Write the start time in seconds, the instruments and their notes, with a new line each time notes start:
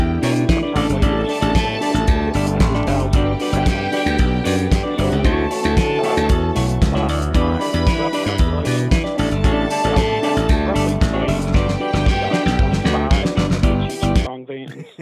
Already playing: slap bass E2, french horn section D3 G3 E4, string section G4 G5
0.10 muted clean electric guitar stroke
0.22 slap bass B2, clean electric guitar D4 G4 B4 D5, open hi-hat
0.35 muted clean electric guitar stroke, closed hi-hat
0.48 slap bass E3, muted clean electric guitar stroke, kick, snare, closed hi-hat
0.63 clean electric guitar D4 G4 B4 D5
0.75 slap bass A1, french horn section G3 A3, clean electric guitar D4 G4 A4 D5, string section A4 A5, open hi-hat
0.89 slap bass G1, muted clean electric guitar stroke, closed hi-hat
1.02 slap bass A1, clean electric guitar D4 G4 A4 D5, kick, closed hi-hat
1.28 clean electric guitar D4 G4 A4 D5, open hi-hat
1.41 slap bass A1, clean electric guitar D4 G4 A4 D5, closed hi-hat
1.55 slap bass A2, kick, snare, closed hi-hat
1.68 muted clean electric guitar stroke
1.81 clean electric guitar D4 G4 A4 D5, open hi-hat
1.94 slap bass A1, muted clean electric guitar stroke, closed hi-hat
2.07 slap bass D2, kick, closed hi-hat
2.21 muted clean electric guitar stroke
2.34 slap bass G1, clean electric guitar D4 G4 A4 D5, open hi-hat
2.47 muted clean electric guitar stroke, closed hi-hat
2.60 slap bass A1, muted clean electric guitar stroke, kick, snare, closed hi-hat
2.74 clean electric guitar D4 G4 A4 D5, snare
2.87 slap bass F#1, clean electric guitar D4 G4 A4 E5, open hi-hat
3.00 muted clean electric guitar stroke, closed hi-hat
3.13 slap bass G1, french horn section D3 B3, clean electric guitar D4 F#4 B4 D5, string section G4 G5, kick, closed hi-hat
3.40 clean electric guitar D4 F#4 B4 D5, open hi-hat
3.53 slap bass G1, clean electric guitar D4 F#4 B4 D5, closed hi-hat
3.66 slap bass G2, kick, snare, closed hi-hat
3.79 muted clean electric guitar stroke
3.92 clean electric guitar D4 F#4 B4 D5, open hi-hat
4.05 slap bass D2, muted clean electric guitar stroke, closed hi-hat
4.19 slap bass B1, kick, closed hi-hat
4.30 muted clean electric guitar stroke
4.44 slap bass F#2, clean electric guitar D4 F#4 B4 D5, open hi-hat
4.58 muted clean electric guitar stroke, closed hi-hat
4.71 slap bass G2, muted clean electric guitar stroke, kick, snare, closed hi-hat
4.83 clean electric guitar D4 F#4 B4 D5
4.89 string section D4 D5
4.97 slap bass G1, clean electric guitar D4 F#4 B4 D5, string section E4 E5, open hi-hat
5.07 string section F#4 F#5, muted clean electric guitar stroke
5.12 slap bass C#2, closed hi-hat
5.17 string section G4 G5
5.24 slap bass D2, french horn section E3 C#4 F#4, clean electric guitar A3 E4 F#4 C#5, string section A4 A5, kick, closed hi-hat
5.50 clean electric guitar A3 E4 F#4 C#5, open hi-hat
5.63 slap bass D2, clean electric guitar A3 E4 F#4 C#5, closed hi-hat
5.77 slap bass D3, kick, snare, closed hi-hat
5.90 muted clean electric guitar stroke
6.03 clean electric guitar A3 E4 F#4 C#5, open hi-hat
6.16 slap bass D2, muted clean electric guitar stroke, closed hi-hat
6.29 slap bass E2, kick, closed hi-hat
6.42 muted clean electric guitar stroke
6.55 slap bass B1, clean electric guitar A3 E4 F#4 C#5, open hi-hat
6.68 muted clean electric guitar stroke, closed hi-hat
6.82 slap bass C#2, muted clean electric guitar stroke, kick, snare, closed hi-hat
6.95 clean electric guitar A3 E4 F#4 C#5, snare
7.08 slap bass D2, clean electric guitar A3 E4 F#4 D5, open hi-hat
7.21 muted clean electric guitar stroke, closed hi-hat
7.33 slap bass E2, french horn section G3 D4, clean electric guitar D4 G4 B4 D5, string section B4 B5, kick, closed hi-hat
7.59 clean electric guitar D4 G4 B4 D5, open hi-hat
7.73 slap bass E2, clean electric guitar D4 G4 B4 D5, closed hi-hat
7.87 slap bass E3, kick, snare, closed hi-hat
7.99 muted clean electric guitar stroke
8.13 clean electric guitar D4 G4 B4 D5, open hi-hat
8.26 slap bass G2, muted clean electric guitar stroke, closed hi-hat
8.38 slap bass E2, kick, closed hi-hat
8.53 muted clean electric guitar stroke
8.64 slap bass B2, clean electric guitar D4 G4 B4 D5, open hi-hat
8.78 closed hi-hat
8.91 slap bass E3, muted clean electric guitar stroke, kick, snare, closed hi-hat
9.04 clean electric guitar D4 G4 B4 D5, snare
9.17 slap bass A1, french horn section D3 A3, clean electric guitar D4 G4 A4 D5, string section A4 A5, open hi-hat
9.31 slap bass G1, muted clean electric guitar stroke, closed hi-hat
9.44 slap bass A1, clean electric guitar D4 G4 A4 D5, kick, closed hi-hat
9.70 clean electric guitar D4 G4 A4 D5, open hi-hat
9.84 slap bass A1, clean electric guitar D4 G4 A4 D5, closed hi-hat
9.96 slap bass A2, kick, snare, closed hi-hat
10.10 muted clean electric guitar stroke
10.22 clean electric guitar D4 G4 A4 D5, open hi-hat
10.35 slap bass A1, muted clean electric guitar stroke, closed hi-hat
10.49 slap bass D2, kick, closed hi-hat
10.62 muted clean electric guitar stroke
10.74 slap bass G1, clean electric guitar D4 G4 A4 D5, open hi-hat
10.87 muted clean electric guitar stroke, closed hi-hat
11.01 slap bass A1, muted clean electric guitar stroke, kick, snare, closed hi-hat
11.13 clean electric guitar D4 G4 A4 D5
11.26 slap bass F#1, clean electric guitar D4 G4 A4 E5, open hi-hat
11.40 muted clean electric guitar stroke, closed hi-hat
11.53 slap bass G1, french horn section D3 B3, clean electric guitar D4 F#4 B4 D5, string section G4 G5, kick, snare
11.68 snare
11.80 clean electric guitar D4 F#4 B4 D5
11.93 slap bass G1, clean electric guitar D4 F#4 B4 D5, snare
12.06 slap bass G2, kick, snare
12.19 muted clean electric guitar stroke
12.31 clean electric guitar D4 F#4 B4 D5, snare
12.46 slap bass B1, snare
12.59 slap bass G1, kick
12.72 muted clean electric guitar stroke, snare
12.84 slap bass D2, clean electric guitar D4 F#4 B4 D5, snare
12.97 muted clean electric guitar stroke
13.10 slap bass G2, muted clean electric guitar stroke, kick, snare
13.23 clean electric guitar D4 F#4 B4 D5, snare
13.35 slap bass G1, clean electric guitar D4 F#4 B4 D5, snare
13.49 slap bass F#1, muted clean electric guitar stroke, snare
13.62 slap bass G1, french horn section E3 B3 G4, clean electric guitar B3 E4 G4 D5, string section G4 G5, kick, closed hi-hat
13.76 muted clean electric guitar stroke
13.88 muted clean electric guitar stroke, open hi-hat
14.02 slap bass G1, clean electric guitar B3 E4 G4 D5, closed hi-hat
14.16 slap bass G2, kick, snare, closed hi-hat